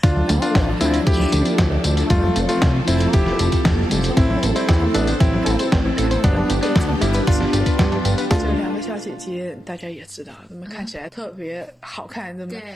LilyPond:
<<
  \new Staff \with { instrumentName = "Synth arpeggio sound" } { \time 4/4 \key d \dorian \tempo 4 = 116 r1 | r1 | c'16 e'16 a'16 c''16 c'16 e'16 a'16 c''16 c'16 e'16 a'16 c''16 c'16 e'16 a'16 c''16 | b16 d'16 g'16 b'16 b16 d'16 g'16 b'16 b16 d'16 g'16 b'16 b16 d'16 g'16 b'16 |
d'8 r2. r8 | }
  \new Staff \with { instrumentName = "Electric grand piano" } { \time 4/4 \key d \dorian <d' f'>8 r16 <d' f'>8 r16 <c' e'>16 r16 <e' g'>4.~ <e' g'>16 r16 | <a f'>8 r16 <a f'>8 r16 <c' e'>16 r16 <e' g'>4.~ <e' g'>16 r16 | <c' e'>8 r16 <c' e'>8 r16 <b d'>16 r16 <c' e'>4.~ <c' e'>16 r16 | <b d'>8 r16 <b d'>8 r16 <g e'>16 r16 <d' f'>4.~ <d' f'>16 r16 |
f'8 r2. r8 | }
  \new Staff \with { instrumentName = "String machine" } { \time 4/4 \key d \dorian << { a'1~ | a'1~ | a'1 | g'1 |
<a d' f'>8 r2. r8 | } \\ { <f d'>1 | <f c'>1 | <c' e'>1 | <b d'>1 |
r1 | } >> }
  \new Staff \with { instrumentName = "Analog synth bass" } { \clef bass \time 4/4 \key d \dorian d,8 d,8 a,,8 d,8 d,8 d,8 d,8 d,8 | f,,8 f,,8 c,8 f,,8 f,,8 f,,8 f,,8 f,,8 | a,,8 a,,8 e,8 a,,8 a,,8 a,,8 a,,8 a,,8 | g,,8 g,,8 d,8 g,,8 g,,8 g,,8 g,8 g,,8 |
d,8 r2. r8 | }
  \new DrumStaff \with { instrumentName = "Drums" } \drummode { \time 4/4 <hh bd tamb>16 cgho16 <hh tamb>16 <hh tamb>16 <hh bd sn tamb>8 <hh tamb>16 <hh tamb>16 <cgho hh bd tamb>16 cgho16 <hh tamb>16 <hh tamb>16 <hh bd sn tamb>8 <hh tamb>16 <hh tamb>16 | <hh bd tamb>16 cgho16 <hh tamb>16 <hh tamb>16 <hh bd sn tamb>8 <hh tamb>16 <hh tamb>16 <hh bd tamb>16 sn16 <hh tamb>16 <hh bd tamb>16 <hh bd sn tamb>16 cgho16 <hh tamb>16 <hh tamb>16 | <hh bd tamb>16 cgho16 <hh tamb>16 <hh tamb>16 <hh bd sn tamb>8 <hh tamb>16 <hh tamb>16 <cgho hh bd tamb>16 cgho16 <hh tamb>16 <hh tamb>16 <hh bd sn tamb>8 <hh tamb>16 <hh tamb>16 | <hh bd tamb>16 cgho16 <hh tamb>16 <hh tamb>16 <hh bd sn tamb>8 <hh tamb>16 <hh tamb>16 <hh bd tamb>16 sn16 <hh tamb>16 <hh bd tamb>16 <hh bd sn tamb>16 <cgho hh>16 <hh tamb>16 <hh tamb>16 |
<bd sn>4 r4 r4 r4 | }
>>